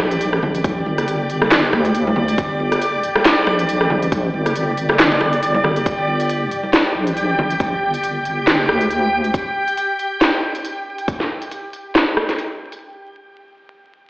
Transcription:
Already playing: synth texture G4 D5
0.00 wobble bass A#1
0.11 closed hi-hat
0.21 closed hi-hat
0.33 cross-stick
0.43 high conga, low conga
0.55 closed hi-hat
0.64 kick, closed hi-hat
0.86 wobble bass G1, high conga
0.98 cross-stick, closed hi-hat
1.08 closed hi-hat
1.30 closed hi-hat
1.41 cross-stick, muted conga, high conga
1.51 snare, clap, closed hi-hat
1.63 muted conga
1.73 wobble bass D2, cross-stick, muted conga
1.85 closed hi-hat
1.95 closed hi-hat
2.07 high conga
2.16 muted conga, high conga, low conga
2.28 closed hi-hat
2.38 wobble bass G1, kick, closed hi-hat
2.60 high conga
2.72 cross-stick, closed hi-hat
2.82 closed hi-hat
3.03 closed hi-hat
3.15 cross-stick, muted conga, high conga
3.25 snare, clap, closed hi-hat
3.47 wobble bass A#1, cross-stick, muted conga
3.59 closed hi-hat
3.69 closed hi-hat
3.81 cross-stick
3.90 high conga, low conga
4.03 closed hi-hat
4.12 kick, closed hi-hat
4.34 wobble bass G1, high conga
4.46 cross-stick, closed hi-hat
4.56 closed hi-hat
4.77 closed hi-hat
4.89 cross-stick, muted conga, high conga
4.99 snare, clap, closed hi-hat
5.12 muted conga
5.21 cross-stick, muted conga
5.33 closed hi-hat
5.43 closed hi-hat
5.54 high conga
5.64 wobble bass G1, cross-stick, high conga, low conga
5.76 closed hi-hat
5.86 wobble bass G1, synth texture G4 G5, kick, closed hi-hat
6.08 high conga
6.20 closed hi-hat
6.30 closed hi-hat
6.51 closed hi-hat
6.63 high conga
6.73 snare, closed hi-hat
6.95 wobble bass A#1
7.07 closed hi-hat
7.17 closed hi-hat
7.38 high conga, low conga
7.50 closed hi-hat
7.60 kick, closed hi-hat
7.82 wobble bass G1
7.94 closed hi-hat
8.04 closed hi-hat
8.25 closed hi-hat
8.47 snare, closed hi-hat
8.69 wobble bass D2, cross-stick
8.81 closed hi-hat
8.91 closed hi-hat
9.24 closed hi-hat
9.34 kick, closed hi-hat
9.68 closed hi-hat
9.78 closed hi-hat
9.99 closed hi-hat
10.21 snare, closed hi-hat
10.55 closed hi-hat
10.65 closed hi-hat
10.98 closed hi-hat
11.08 kick, closed hi-hat
11.20 snare
11.42 closed hi-hat
11.52 closed hi-hat
11.73 closed hi-hat
11.95 snare, closed hi-hat
12.17 cross-stick
12.29 snare, closed hi-hat
12.39 closed hi-hat
12.72 closed hi-hat

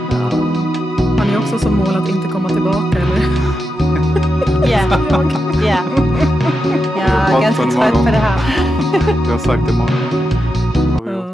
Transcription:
Already playing: string section F#4 B5 D#6
0.11 fingered electric bass B2, closed hi-hat, tambourine
0.31 fm electric piano E3 B3 D#4 F#4, closed hi-hat, tambourine
0.55 closed hi-hat, tambourine
0.75 closed hi-hat
0.98 fingered electric bass B1, fm electric piano E3 B3 D#4 F#4, closed hi-hat, tambourine
1.18 fingered electric bass C#3, snare, closed hi-hat, tambourine
1.42 closed hi-hat, tambourine
1.61 fingered electric bass C#2, fm electric piano E3 B3 D#4 F#4, closed hi-hat
1.86 closed hi-hat, tambourine
2.06 closed hi-hat, tambourine
2.29 closed hi-hat, tambourine
2.48 fm electric piano E3 B3 D#4 F#4, closed hi-hat
2.73 muted fingered electric bass stroke, closed hi-hat, tambourine
2.92 fingered electric bass C#2, snare, closed hi-hat, tambourine
3.16 fm electric piano E3 B3 D#4 F#4, closed hi-hat, tambourine
3.36 closed hi-hat
3.60 closed hi-hat, tambourine
3.79 fingered electric bass D#2, fm electric piano D#3 A#3 C#4 F#4, string section C#5 A#5, closed hi-hat, tambourine
4.03 closed hi-hat, tambourine
4.23 closed hi-hat
4.46 fingered electric bass C#2, fm electric piano D#3 A#3 C#4 F#4, closed hi-hat, tambourine
4.66 fingered electric bass A#1, snare, closed hi-hat, tambourine
4.90 closed hi-hat, tambourine
5.09 fingered electric bass D#2, fm electric piano D#3 A#3 C#4 F#4, closed hi-hat
5.33 closed hi-hat, tambourine
5.53 fingered electric bass D#2, closed hi-hat, tambourine
5.77 closed hi-hat, tambourine
5.96 fingered electric bass A#1, fm electric piano D#3 A#3 C#4 F#4, closed hi-hat
6.20 fingered electric bass D#2, closed hi-hat, tambourine
6.40 snare, closed hi-hat, tambourine
6.63 fm electric piano D#3 A#3 C#4 F#4, closed hi-hat, tambourine
6.84 closed hi-hat
7.07 fingered electric bass C#2, closed hi-hat, tambourine
7.26 fm electric piano D#3 A#3 C#4 F#4, closed hi-hat, tambourine
7.51 closed hi-hat, tambourine
7.71 closed hi-hat
7.93 fingered electric bass C#2, fm electric piano D#3 A#3 C#4 F#4, closed hi-hat, tambourine
8.14 fingered electric bass A#1, snare, closed hi-hat, tambourine
8.38 closed hi-hat, tambourine
8.57 fingered electric bass D#2, fm electric piano D#3 A#3 C#4 F#4, closed hi-hat
8.81 closed hi-hat, tambourine
9.01 fingered electric bass D#2, closed hi-hat, tambourine
9.25 closed hi-hat, tambourine
9.43 fingered electric bass A#1, fm electric piano D#3 A#3 C#4 F#4, closed hi-hat
9.68 fingered electric bass A#1, closed hi-hat, tambourine
9.88 snare, closed hi-hat, tambourine
10.11 fm electric piano D#3 A#3 C#4 F#4, closed hi-hat, tambourine
10.31 fingered electric bass A#1, closed hi-hat
10.55 fingered electric bass A#1, closed hi-hat, tambourine
10.74 fingered electric bass C#2, fm electric piano E3 B3 D#4 F#4, string section F#4 B5, closed hi-hat, tambourine

